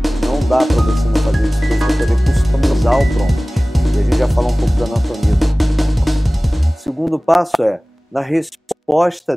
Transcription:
Already playing: 808-style bass D#1, ambient pad A#3 C#4 D#4 F#4
0.04 snare, open hi-hat
0.14 snare
0.23 snare, ride
0.33 snare
0.41 kick, ride
0.52 snare
0.60 snare, ride
0.70 808-style bass G#1, snare, ride
0.78 808-style bass G#1, ambient pad G#3 B3 F#4, synth bell D#6, kick, ride
0.88 synth bell D#6, snare
0.97 ride
1.15 snare, ride
1.25 snare
1.34 synth bell G#6, kick, ride
1.44 snare
1.52 ride
1.62 synth bell B6, snare
1.71 synth bell B6, snare, ride
1.81 synth stab D#4 F#4 G#4 B4, synth bell G#6, snare
1.89 snare, ride
1.99 synth bell G#6, snare
2.08 808-style bass B1, ride
2.18 ride
2.26 808-style bass G#1, kick, ride
2.36 kick
2.45 ride
2.63 808-style bass G#1, snare, open hi-hat
2.73 snare
2.82 kick, ride
2.92 synth bell B6, snare
3.01 synth bell B6, kick, ride
3.11 snare
3.19 ride
3.29 kick, ride
3.38 snare
3.48 ride
3.56 kick, ride
3.75 808-style bass G#1, kick, ride
3.85 snare
3.94 ride
4.12 808-style bass G#1, snare, ride
4.22 snare
4.30 kick, ride
4.40 snare
4.49 ride
4.59 snare
4.67 kick, ride
4.77 snare
4.86 ride
4.96 kick, ride
5.04 snare
5.14 ride
5.23 808-style bass G#1, kick, ride
5.33 kick
5.41 snare, ride
5.60 808-style bass G#1, snare, ride
5.70 snare
5.79 snare, open hi-hat
5.89 snare
5.97 kick, ride
6.07 snare, open hi-hat
6.16 snare
6.25 kick, ride
6.34 808-style bass D#1, ride
6.44 kick, ride
6.53 808-style bass D#2, snare
6.63 ride

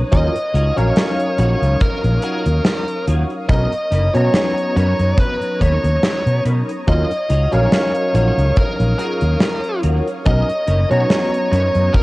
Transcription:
Already playing: string machine C#5 D#6
0.11 fretless electric bass D#2, tine electric piano F#3 C#4 D#4 F4 A#4, lead electric guitar D#5, string machine F5, kick, closed hi-hat
0.35 closed hi-hat
0.53 fretless electric bass C#2, clean electric guitar D#4 F4 F#4 C#5, closed hi-hat
0.76 fretless electric bass A#1, tine electric piano F#3 C#4 D#4 A#4 F5, lead electric guitar C#5, closed hi-hat
0.96 snare, closed hi-hat
1.19 closed hi-hat
1.38 fretless electric bass A#1, clean electric guitar D#4 F4 F#4 C#5, lead electric guitar C#5, closed hi-hat
1.62 fretless electric bass C#2, closed hi-hat
1.80 lead electric guitar A#4, muted fretless electric bass stroke, kick, closed hi-hat
2.04 fretless electric bass A#1, closed hi-hat
2.22 clean electric guitar D#4 F4 F#4 C#5, lead electric guitar A#4, closed hi-hat
2.46 fretless electric bass D#2, closed hi-hat
2.65 snare, closed hi-hat
2.88 closed hi-hat
3.07 fretless electric bass D#2, clean electric guitar D#4 F4 F#4 C#5, closed hi-hat
3.30 closed hi-hat
3.49 fretless electric bass B1, tine electric piano F#3 B3 C#4 D#4 A#4, string machine C#5 A#5, lead electric guitar D#5, kick, closed hi-hat
3.73 closed hi-hat
3.91 fretless electric bass F#1, clean electric guitar D#4 A#4 B4 C#5, closed hi-hat
4.13 fretless electric bass B2, tine electric piano F#3 B3 C#4 D#4 A#5, lead electric guitar C#5, closed hi-hat
4.34 snare, closed hi-hat
4.58 closed hi-hat
4.75 fretless electric bass F#2, clean electric guitar D#4 A#4 B4 C#5, lead electric guitar C#5, closed hi-hat
4.99 fretless electric bass F#2, closed hi-hat
5.18 lead electric guitar B4, kick, closed hi-hat
5.42 closed hi-hat
5.60 fretless electric bass D#2, clean electric guitar D#4 A#4 B4 C#5, lead electric guitar C#5, kick, closed hi-hat
5.84 fretless electric bass D#2, closed hi-hat
6.03 snare, closed hi-hat
6.26 fretless electric bass B2, closed hi-hat
6.44 fretless electric bass B2, clean electric guitar D#4 A#4 B4 C#5, closed hi-hat
6.69 closed hi-hat
6.87 fretless electric bass D#2, tine electric piano F#3 C#4 D#4 F4 A#4, lead electric guitar D#5, string machine F5 D#6, kick, closed hi-hat
7.11 closed hi-hat
7.29 fretless electric bass C#2, clean electric guitar D#4 F4 F#4 C#5, closed hi-hat
7.51 fretless electric bass A#1, tine electric piano F#3 C#4 D#4 A#4 F5, lead electric guitar C#5, closed hi-hat
7.72 snare, closed hi-hat
7.95 closed hi-hat
8.13 fretless electric bass A#1, clean electric guitar D#4 F4 F#4 C#5, lead electric guitar C#5, closed hi-hat
8.38 fretless electric bass C#2, closed hi-hat
8.56 lead electric guitar A#4, kick, closed hi-hat
8.80 fretless electric bass A#1, closed hi-hat
8.98 clean electric guitar D#4 F4 F#4 G#4, lead electric guitar A#4, closed hi-hat
9.21 fretless electric bass D#2, closed hi-hat
9.41 snare, closed hi-hat
9.64 closed hi-hat
9.82 fretless electric bass D#2, clean electric guitar D#4 F4 F#4 A#4, closed hi-hat
10.08 closed hi-hat
10.25 fretless electric bass B1, tine electric piano F#3 B3 C#4 D#4 A#4, lead electric guitar D#5, string machine A#5 D#6, kick, closed hi-hat
10.50 closed hi-hat
10.67 fretless electric bass F#1, clean electric guitar D#4 A#4 B4 C#5, closed hi-hat
10.90 fretless electric bass B2, tine electric piano F#3 B3 C#4 D#4 A#5, lead electric guitar C#5, closed hi-hat
11.10 snare, closed hi-hat
11.34 closed hi-hat
11.52 fretless electric bass F#2, clean electric guitar D#4 A#4 B4 C#5, lead electric guitar C#5, closed hi-hat
11.75 fretless electric bass F#2, closed hi-hat
11.94 lead electric guitar A#4, kick, closed hi-hat

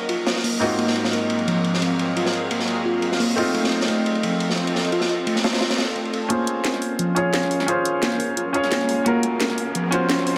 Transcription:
Already playing: grand piano D#3 A#3 C#4 F4 F#4, ambient pad F#3 A#4 D#5
0.09 synth pluck F4, ride
0.27 snare, ride
0.36 snare
0.44 synth pluck A#3, open hi-hat
0.60 grand piano G#2 A#3 C4 D#4 F4 F#4, ambient pad F#3 C4 G#4 F5, ride
0.78 synth pluck A#3, ride
0.87 snare
0.96 ride
1.04 snare
1.13 synth pluck A#3, ride
1.30 ride
1.39 ride
1.47 synth pluck F3, ride
1.64 ride
1.74 snare
1.82 synth pluck C4, ride
1.99 ride
2.16 synth pluck F4, ride
2.26 snare
2.33 ride
2.51 synth pluck A#3, ride
2.60 snare
2.67 ride
2.85 synth pluck F4
3.02 ride
3.12 snare
3.20 synth pluck A#3, open hi-hat
3.35 grand piano A3 C4 D#4 F4, ambient pad F4 A4 D#5, ride
3.54 synth pluck A3, ride
3.64 snare
3.72 ride
3.81 snare
3.88 synth pluck A3, ride
4.06 ride
4.15 ride
4.23 synth pluck F3, ride
4.40 ride
4.50 snare
4.57 synth pluck C4, ride
4.67 ride
4.75 snare
4.85 ride
4.92 synth pluck F4, ride
5.01 snare
5.09 ride
5.27 synth pluck A3, ride
5.36 snare
5.44 snare, ride
5.53 snare, ride
5.61 synth pluck F4, snare, ride
5.70 snare, ride
5.78 snare, ride
5.96 synth pluck A3, ride
6.05 ride
6.13 ride
6.29 synth pluck A#3, grand piano C#4 F4 G#4 C5, ambient pad C#4 G#4 A#4 F5, closed hi-hat, riser
6.47 closed hi-hat
6.65 synth pluck A#3, snare, closed hi-hat
6.74 snare
6.82 open hi-hat
6.99 synth pluck F3, closed hi-hat
7.15 grand piano C#4 F4 G#4 C#5, closed hi-hat
7.33 synth pluck C#4, snare, closed hi-hat
7.43 snare
7.51 open hi-hat
7.60 snare
7.66 grand piano C#4 F4 G#4 C5, synth pluck F4, closed hi-hat
7.85 closed hi-hat
8.03 synth pluck A#3, snare, closed hi-hat
8.12 snare
8.20 open hi-hat
8.37 synth pluck F4, closed hi-hat
8.53 grand piano C#4 F4 G#4 C#5, closed hi-hat
8.64 snare
8.71 synth pluck A#3, snare, closed hi-hat
8.81 snare
8.89 open hi-hat
9.04 ambient pad F#3 A#4 D#5, synth pluck A#3, grand piano C#4 F4 F#4 A#4, closed hi-hat
9.23 closed hi-hat
9.40 synth pluck A#3, snare, closed hi-hat
9.50 snare
9.58 open hi-hat
9.75 synth pluck F3, closed hi-hat
9.91 grand piano C#4 F4 F#4 C5, closed hi-hat
10.09 synth pluck C#4, snare, closed hi-hat
10.19 snare
10.27 open hi-hat

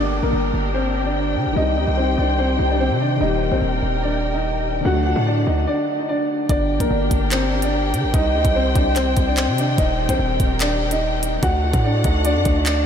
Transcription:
Already playing: 808-style bass G1, felt piano D3 G3 A#3 D4, grand piano D4 D5, string section D4 G4 A#4 G5
0.23 808-style bass A#1, grand piano A#3 A#4
0.33 808-style bass G1
0.54 808-style bass G1
0.74 grand piano C4 C5
1.05 grand piano D4 D5
1.36 808-style bass D3
1.46 808-style bass G1
1.52 felt piano D#3 G3
1.56 808-style bass C2, string section D#3 C5, felt piano C4, grand piano D#4 D#5
1.61 felt piano D#4
1.77 808-style bass D2, grand piano D#4 D#5
1.87 808-style bass C2
1.97 grand piano C4 C5
2.18 808-style bass C2, grand piano D4 D5
2.39 grand piano C4 C5
2.57 808-style bass C2, felt piano D#3 G3 C4
2.61 felt piano D#4
2.70 grand piano D4 D5
2.80 grand piano C4 C5
2.90 808-style bass C3
3.00 grand piano D4 D5
3.16 felt piano D#3 G3
3.21 808-style bass D#1, felt piano A#3, grand piano D#4 D#5, string section A#4
3.25 felt piano G4
3.52 808-style bass A#1, grand piano C4 C5
3.62 808-style bass D#1
3.82 808-style bass D#1
4.03 grand piano D4 D5
4.34 grand piano D#4 D#5
4.81 felt piano D3 F#3
4.85 808-style bass D2, felt piano A3, string section D4 F#4 A4 F#5, grand piano F#4 F#5
4.90 felt piano D4
5.06 grand piano F#4 F#5
5.16 808-style bass A2
5.26 grand piano D4 D5
5.47 808-style bass D2, grand piano D#4 D#5
5.67 grand piano D4 D5
5.98 grand piano D#4 D#5
6.09 grand piano D4 D5
6.49 808-style bass G1, string section D4 G4 A#4 G5, grand piano D4 D5, kick, closed hi-hat
6.80 808-style bass A#1, grand piano A#3 A#4, kick, closed hi-hat
6.91 808-style bass G1
7.11 808-style bass G1, kick, closed hi-hat
7.31 grand piano C4 C5, clap, closed hi-hat
7.62 grand piano D4 D5, closed hi-hat
7.93 808-style bass D3, closed hi-hat
8.04 808-style bass G1
8.14 808-style bass C2, string section D#3 C5, grand piano D#4 D#5, kick, closed hi-hat
8.34 808-style bass D2, grand piano D#4 D#5
8.45 808-style bass C2, kick, closed hi-hat
8.55 grand piano C4 C5
8.76 808-style bass C2, grand piano D4 D5, kick, closed hi-hat
8.96 grand piano C4 C5, clap, closed hi-hat
9.17 808-style bass C2, kick, closed hi-hat
9.27 grand piano D4 D5
9.37 grand piano C4 C5, clap, closed hi-hat
9.47 808-style bass C3
9.58 grand piano D4 D5, closed hi-hat
9.78 808-style bass D#1, grand piano D#4 D#5, string section G4 A#4, kick, closed hi-hat
10.09 808-style bass A#1, grand piano C4 C5, kick, closed hi-hat
10.19 808-style bass D#1
10.40 808-style bass D#1, kick, closed hi-hat
10.60 grand piano D4 D5, clap, closed hi-hat
10.91 grand piano D#4 D#5, closed hi-hat
11.23 closed hi-hat
11.43 808-style bass D2, string section D4 F#4 A4 F#5, grand piano F#4 F#5, kick, closed hi-hat
11.63 grand piano F#4 F#5
11.73 808-style bass A2, kick, closed hi-hat
11.84 grand piano D4 D5
12.04 808-style bass D2, grand piano D#4 D#5, kick, closed hi-hat
12.25 grand piano D4 D5, closed hi-hat
12.35 808-style bass F#2
12.45 808-style bass D2, kick, closed hi-hat
12.56 grand piano D#4 D#5
12.66 grand piano D4 D5, clap, closed hi-hat

